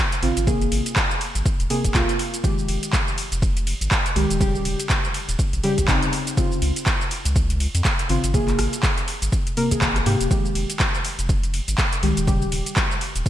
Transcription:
Already playing: synth stab C#3 C4 F4
0.12 closed hi-hat, shaker
0.22 analog synth bass G#1, synth stab C#3 C4 F4, open hi-hat, ride
0.37 analog synth bass G#1, closed hi-hat, shaker
0.47 synth stab C3 A#3 G#4, kick, ride, shaker
0.61 closed hi-hat, shaker
0.72 analog synth bass G#1, open hi-hat, ride
0.86 closed hi-hat, shaker
0.96 kick, clap, ride, shaker
1.11 shaker
1.21 open hi-hat, ride
1.35 analog synth bass G#1, closed hi-hat, shaker
1.46 kick, ride, shaker
1.60 analog synth bass D#1, closed hi-hat, shaker
1.70 synth stab C3 A#3 G#4, open hi-hat, ride
1.84 analog synth bass D#1, kick, closed hi-hat, shaker
1.95 analog synth bass C2, synth stab C3 A#3 F4, kick, clap, ride, shaker
2.09 closed hi-hat, shaker
2.19 open hi-hat, ride
2.34 closed hi-hat, shaker
2.44 synth stab D#3 G#3 G4, kick, ride, shaker
2.59 shaker
2.68 analog synth bass F1, open hi-hat, ride
2.83 closed hi-hat, shaker
2.93 kick, clap, ride, shaker
3.08 shaker
3.18 open hi-hat, ride
3.32 analog synth bass F1, closed hi-hat, shaker
3.42 kick, ride, shaker
3.57 closed hi-hat, shaker
3.67 open hi-hat, ride
3.81 analog synth bass G#1, closed hi-hat, shaker
3.91 kick, clap, ride, shaker
4.06 closed hi-hat, shaker
4.16 analog synth bass C2, synth stab D#3 G#3 G4, open hi-hat, ride
4.30 analog synth bass D#1, closed hi-hat, shaker
4.40 synth stab C#3 G3 G4, kick, ride, shaker
4.55 shaker
4.65 analog synth bass D#1, open hi-hat, ride
4.80 closed hi-hat, shaker
4.90 kick, clap, ride, shaker
5.04 shaker
5.14 open hi-hat, ride
5.29 analog synth bass D#1, closed hi-hat, shaker
5.39 kick, ride, shaker
5.53 analog synth bass A#1, closed hi-hat, shaker
5.63 synth stab C#3 G3 G4, open hi-hat, ride
5.78 analog synth bass C#2, kick, closed hi-hat, shaker
5.88 analog synth bass G1, synth stab C#3 C4 D#4, kick, clap, ride, shaker
6.03 closed hi-hat, shaker
6.13 open hi-hat, ride
6.27 closed hi-hat, shaker
6.37 synth stab C#3 C4 F4, kick, ride, shaker
6.52 shaker
6.62 analog synth bass C#2, open hi-hat, ride
6.76 closed hi-hat, shaker
6.86 kick, clap, ride, shaker
7.01 shaker
7.11 open hi-hat, ride
7.25 analog synth bass C#2, closed hi-hat, shaker
7.36 kick, ride, shaker
7.50 closed hi-hat, shaker
7.60 open hi-hat, ride
7.75 analog synth bass F2, closed hi-hat, shaker
7.85 kick, clap, ride, shaker
7.99 closed hi-hat, shaker
8.09 analog synth bass G#1, synth stab C#3 C4 F4, open hi-hat, ride
8.24 analog synth bass G#1, closed hi-hat, shaker
8.34 synth stab C3 A#3 G#4, kick, ride, shaker
8.48 clap, closed hi-hat, shaker
8.59 analog synth bass G#1, cross-stick, open hi-hat, ride
8.73 closed hi-hat, shaker
8.83 kick, clap, ride, shaker
8.98 closed hi-hat, shaker
9.08 open hi-hat, ride
9.22 analog synth bass G#1, closed hi-hat, shaker
9.32 kick, ride, shaker
9.47 closed hi-hat, shaker
9.57 synth stab C3 A#3 A#4, open hi-hat, ride
9.71 analog synth bass G#1, synth stab C3 A#3 G#4, kick, closed hi-hat, shaker
9.81 kick, clap, ride, shaker
9.96 cross-stick, closed hi-hat, shaker
10.06 analog synth bass G#2, synth stab C3 A#3 G4, open hi-hat, ride
10.21 analog synth bass D#1, closed hi-hat, shaker
10.30 synth stab D#3 G#3 G4, kick, ride, shaker
10.45 shaker
10.55 analog synth bass F1, open hi-hat, ride
10.70 closed hi-hat, shaker
10.80 kick, clap, ride, shaker
10.94 shaker
11.05 open hi-hat, ride
11.19 analog synth bass F1, closed hi-hat, shaker
11.29 kick, ride, shaker
11.43 closed hi-hat, shaker
11.54 open hi-hat, ride
11.68 analog synth bass G#1, closed hi-hat, shaker
11.78 kick, clap, ride, shaker
11.93 closed hi-hat, shaker
12.03 analog synth bass C2, synth stab D#3 G#3 G4, open hi-hat, ride
12.17 analog synth bass D#1, closed hi-hat, shaker
12.27 synth stab C#3 G3 G4, kick, ride, shaker
12.42 shaker
12.52 analog synth bass D#1, open hi-hat, ride
12.66 closed hi-hat, shaker
12.76 kick, clap, ride, shaker
12.91 shaker
13.01 open hi-hat, ride
13.16 analog synth bass D#1, closed hi-hat, shaker
13.26 kick, ride, shaker

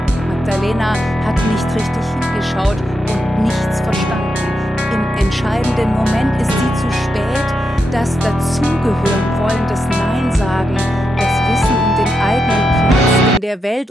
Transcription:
Already playing: clean electric guitar B3 E4
0.08 picked electric bass E1, clean electric guitar E2, kick, closed hi-hat
0.51 clean electric guitar G3, closed hi-hat
0.94 clean electric guitar B3, closed hi-hat
1.36 clean electric guitar E4, kick, snare, closed hi-hat
1.79 clean electric guitar B3, closed hi-hat
2.22 clean electric guitar E4, closed hi-hat
2.65 picked electric bass B0, clean electric guitar B1, kick, closed hi-hat
3.07 clean electric guitar B2, closed hi-hat
3.49 clean electric guitar F#3, closed hi-hat
3.92 clean electric guitar C#4, snare, closed hi-hat
4.35 clean electric guitar F#3, closed hi-hat
4.78 clean electric guitar C#4, closed hi-hat
5.21 picked electric bass B0, clean electric guitar B1, kick, closed hi-hat
5.64 clean electric guitar B2, closed hi-hat
6.06 clean electric guitar F#3, closed hi-hat
6.49 clean electric guitar C#4, snare, closed hi-hat
6.92 clean electric guitar F#3, closed hi-hat
7.35 clean electric guitar C#4, closed hi-hat
7.78 picked electric bass E1, clean electric guitar E2, kick, closed hi-hat
8.21 clean electric guitar G3, closed hi-hat
8.63 clean electric guitar B3, closed hi-hat
9.05 clean electric guitar E4, snare, closed hi-hat
9.48 clean electric guitar B3, closed hi-hat
9.91 clean electric guitar E4, closed hi-hat
10.33 picked electric bass E1, clean electric guitar E2, kick, closed hi-hat
10.76 clean electric guitar G3, closed hi-hat
11.19 clean electric guitar B3, overdriven electric guitar G5, closed hi-hat
11.62 clean electric guitar E4, overdriven electric guitar A5, kick, snare, closed hi-hat
12.06 clean electric guitar B3, overdriven electric guitar G5, closed hi-hat
12.49 clean electric guitar E4, snare
12.70 floor tom
12.90 picked electric bass B0, distorted electric guitar B1 F#2 B2 F#3 C#4, clean electric guitar B1, overdriven electric guitar F#5, kick, crash
12.99 overdriven electric guitar F#5
13.07 overdriven electric guitar F#5
13.15 overdriven electric guitar F#5
13.23 overdriven electric guitar F#5
13.30 clean electric guitar F#2, distorted electric guitar C#4, overdriven electric guitar F#5

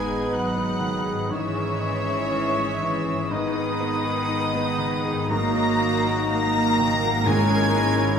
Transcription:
Already playing: double bass section G#1, harp G#2 B2 B3 D#4 G#4, felt piano G#2 B3 D#4, cello section G#3, french horn section G#3 B3, viola section D#4 B4, clarinet G#4, oboe D#5, violin section G#5 G#6, flute B5
0.05 felt piano G#4
0.30 cello section F#3, felt piano D#4, violin section F#5 F#6
0.55 felt piano B3
0.80 felt piano D#3
1.04 felt piano G#4
1.13 harp G#2
1.17 harp G#3
1.22 harp C#4
1.26 felt piano G#2, french horn section C#4, harp G#4
1.30 cello section E3, viola section C#4 C#5, oboe C#5, violin section E5 E6, flute C#6
1.56 felt piano C#4
1.81 felt piano G#3
2.06 felt piano G#4
2.31 felt piano C#4
2.57 felt piano G#3
2.83 felt piano E3
3.06 felt piano G#4
3.12 harp G#2
3.17 harp B3
3.21 harp D#4
3.30 felt piano G#2, cello section D#3, french horn section B3, viola section D#4 B4, violin section D#5 D#6, oboe D#5, flute B5
3.56 felt piano D#4
3.80 felt piano B3
4.05 felt piano G#4
4.29 felt piano D#4
4.54 felt piano B3
4.78 felt piano D#3
5.05 felt piano G#4
5.12 harp G#2
5.17 harp A#3
5.21 harp D#4
5.26 harp F#4
5.30 double bass section G#1, felt piano G#2, french horn section F#3 D#4, cello section A#3, clarinet F#4, viola section A#4, flute A#5, violin section A#5 A#6
5.55 felt piano D#4
5.80 felt piano A#3
6.06 felt piano F#4
6.29 cello section A#3, felt piano D#4, violin section A#5 A#6
6.54 felt piano A#3
6.79 felt piano D#3
7.04 harp G#2, felt piano F#4
7.17 harp C#4
7.22 french horn section A#3 C#4, harp E4
7.26 timpani G#2, felt piano G#2, cello section G#3, viola section C#4, clarinet E4, oboe C#5, violin section G#5 G#6
7.50 felt piano C#4
7.75 felt piano A#3
7.99 felt piano E4

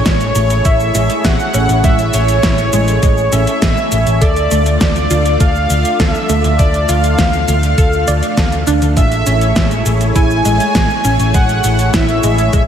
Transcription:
Already playing: analog synth pad A3 E4 G#4 C#5
0.06 synth arpeggio sound G#3, supersaw synth C#5, kick, snare, closed hi-hat, shaker
0.21 closed hi-hat, shaker
0.35 picked electric bass A1, closed hi-hat, shaker
0.50 closed hi-hat, shaker
0.65 picked electric bass A1, synth arpeggio sound E4, supersaw synth E5, kick, closed hi-hat, shaker
0.80 shaker
0.95 picked electric bass A1, synth arpeggio sound G#3, closed hi-hat, shaker
1.10 closed hi-hat, shaker
1.24 picked electric bass A1, synth arpeggio sound G#3, supersaw synth F#5, kick, snare, closed hi-hat, shaker
1.39 shaker
1.54 picked electric bass A1, synth arpeggio sound C#4, closed hi-hat, shaker
1.69 picked electric bass A1, closed hi-hat, shaker
1.84 picked electric bass A1, synth arpeggio sound G#3, supersaw synth E5, kick, closed hi-hat, shaker
1.99 closed hi-hat, shaker
2.14 picked electric bass A1, supersaw synth C#5, closed hi-hat, shaker
2.28 closed hi-hat, shaker
2.43 picked electric bass A1, synth arpeggio sound E4, kick, snare, closed hi-hat, shaker
2.58 closed hi-hat, shaker
2.73 picked electric bass A1, synth arpeggio sound G#3, closed hi-hat, shaker
2.88 closed hi-hat, shaker
3.03 picked electric bass A1, synth arpeggio sound G#3, kick, closed hi-hat, shaker
3.18 shaker
3.32 picked electric bass A1, synth arpeggio sound C#4, supersaw synth E5, closed hi-hat, shaker
3.47 closed hi-hat, shaker
3.62 picked electric bass A1, synth arpeggio sound G#3, kick, snare, closed hi-hat, shaker
3.77 shaker
3.92 picked electric bass A1, closed hi-hat, shaker
4.07 picked electric bass A1, closed hi-hat, shaker
4.22 picked electric bass D2, analog synth pad D4 F4 D5, synth arpeggio sound A4, supersaw synth D5, kick, closed hi-hat, shaker
4.36 closed hi-hat, shaker
4.51 picked electric bass D2, synth arpeggio sound A3, closed hi-hat, shaker
4.66 closed hi-hat, shaker
4.81 synth arpeggio sound A3, supersaw synth D5, kick, snare, closed hi-hat, shaker
4.96 closed hi-hat, shaker
5.11 picked electric bass D2, synth arpeggio sound F4, closed hi-hat, shaker
5.26 closed hi-hat, shaker
5.40 picked electric bass D2, synth arpeggio sound A3, supersaw synth F5, kick, closed hi-hat, shaker
5.55 shaker
5.70 picked electric bass D2, closed hi-hat, shaker
5.85 closed hi-hat, shaker
6.00 picked electric bass D2, synth arpeggio sound A4, supersaw synth F5, kick, snare, closed hi-hat, shaker
6.11 supersaw synth E5, shaker
6.29 picked electric bass D2, synth arpeggio sound A3, closed hi-hat, shaker
6.44 picked electric bass D2, closed hi-hat, shaker
6.59 picked electric bass D2, synth arpeggio sound A3, supersaw synth D5, analog synth pad F5, kick, closed hi-hat, shaker
6.74 closed hi-hat, shaker
6.89 picked electric bass D2, synth arpeggio sound F4, supersaw synth F5, closed hi-hat, shaker
7.04 closed hi-hat, shaker
7.18 picked electric bass D2, synth arpeggio sound A3, kick, snare, closed hi-hat, shaker
7.33 closed hi-hat, shaker
7.48 picked electric bass D2, closed hi-hat, shaker
7.63 closed hi-hat, shaker
7.78 picked electric bass D2, synth arpeggio sound A4, kick, closed hi-hat, shaker
7.93 shaker
8.08 picked electric bass D2, synth arpeggio sound D5, closed hi-hat, shaker
8.23 closed hi-hat, shaker
8.37 picked electric bass D2, synth arpeggio sound A4, kick, snare, closed hi-hat, shaker
8.52 closed hi-hat, shaker
8.67 picked electric bass D2, synth arpeggio sound D4, closed hi-hat, shaker
8.82 picked electric bass D2, closed hi-hat, shaker
8.97 picked electric bass A1, synth arpeggio sound G#3, analog synth pad E4 G#4 C#5, supersaw synth E5, kick, closed hi-hat, shaker
9.12 closed hi-hat, shaker
9.26 picked electric bass A1, synth arpeggio sound C#4, closed hi-hat, shaker
9.41 closed hi-hat, shaker
9.56 synth arpeggio sound G#3, kick, snare, closed hi-hat, shaker
9.71 closed hi-hat, shaker
9.86 picked electric bass A1, closed hi-hat, shaker
10.01 closed hi-hat, shaker
10.16 picked electric bass A1, synth arpeggio sound E4, supersaw synth G#5, kick, closed hi-hat, shaker
10.30 shaker
10.45 picked electric bass A1, synth arpeggio sound G#3, closed hi-hat, shaker
10.60 closed hi-hat, shaker
10.75 picked electric bass A1, synth arpeggio sound G#3, kick, snare, closed hi-hat, shaker
10.90 shaker
11.05 picked electric bass A1, synth arpeggio sound C#4, closed hi-hat, shaker
11.19 picked electric bass A1, closed hi-hat, shaker
11.34 picked electric bass A1, synth arpeggio sound G#3, supersaw synth F#5, kick, closed hi-hat, shaker
11.49 closed hi-hat, shaker
11.64 picked electric bass A1, closed hi-hat, shaker
11.79 closed hi-hat, shaker
11.94 synth arpeggio sound E4, supersaw synth E5, kick, snare, closed hi-hat, shaker
12.09 closed hi-hat, shaker
12.23 picked electric bass A1, synth arpeggio sound G#3, closed hi-hat, shaker
12.38 closed hi-hat, shaker
12.53 picked electric bass A1, synth arpeggio sound G#3, kick, closed hi-hat, shaker

